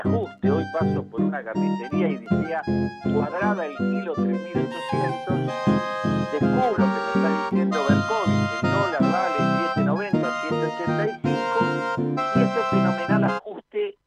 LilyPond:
<<
  \new Staff \with { instrumentName = "Violin" } { \time 3/4 \key c \minor \tempo 4 = 161 r2. | r2. | r2. | r2. |
r8 bes''8 aes''8 g''4. | \key f \minor r2. | r2. | r2. |
r2. | r2. | r2. | r2. | }
  \new Staff \with { instrumentName = "Bandoneon" } { \time 3/4 \key c \minor << { ees''8 f''8 g''4. r8 | r4 bes''8. g''16 d''8 ees''8 | f''8 g''8 aes''4 f''8. c''16 | d''8 ees''8 f''8 f''8 d''8 c''8~ |
c''2 r8 aes''8~ | \key f \minor aes''2 f''8. ees''16 | des''2 c''8 c'''8~ | c'''2 bes''8. aes''16 |
g''2 e''8 aes''8 | bes''16 c'''8. bes''4 g''8 g''8 | f''2 r8 g''8~ | g''2 e''8 f''8 | } \\ { r2. | r2. | r2. | r2. |
r2 r8 <c'' ees''>8~ | <c'' ees''>2 <aes' c''>4 | <g' bes'>2 r8 <ees'' f''>8~ | <ees'' f''>2 <ees'' f''>4 |
<c'' e''>2 r4 | <ees'' f''>16 <ees'' f''>8. <ees'' f''>4. r8 | <bes' c''>2 r8 <c'' e''>8~ | <c'' e''>2 r8 <aes' c''>8 | } >> }
  \new Staff \with { instrumentName = "Nylon-string guitar" } { \time 3/4 \key c \minor <g, c g c' ees' g'>16 r8. <g, c g c' ees' g'>8 r8 <g, b, d g b g'>8 r8 | <ees g ees' f'>16 r8. <ees g ees' f'>8 r8 <ees g ees' f'>8 r8 | <f, c f aes c' f'>16 r8. <f, c f aes c' f'>8 r8 <f, c f aes c' f'>8 r8 | <g b f'>16 r8. <g b f'>8 r8 <g b f'>8 r8 |
<c ees bes c' g'>16 r8. <c ees bes c' g'>8 r8 <c ees bes c' g'>8 r8 | \key f \minor <f, c ees aes c' f'>16 r8. <f, c ees aes c' f'>8 r8 <f, c ees aes c' f'>8 r8 | <g bes des' g'>16 r8. <g bes des' g'>8 r8 <g bes des' g'>8 r8 | <aes, c ees aes c' f'>16 r8. <aes, c ees aes c' f'>8 r8 <aes, c ees aes c' f'>8 r8 |
<c e g c' e'>16 r8. <c e g c' e'>8 r8 <c e g c' e'>8 r8 | <ees bes ees' f' bes'>16 r8. <ees bes ees' f' bes'>8 r8 <ees bes ees' f' bes'>8 r8 | <d bes c' f'>16 r8. <d bes c' f'>8 r8 <d bes c' f'>8 r8 | <c e g c' e'>16 r8. <c e g c' e'>8 r8 <c e g c' e'>8 r8 | }
>>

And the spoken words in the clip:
ajuste. Hoy paso por una carnicería y decía cuadrada el kilo 3.800. Descubro que me está diciendo Berkovich, el dólar vale 7.90, 7.85 y ese fenomenal ajuste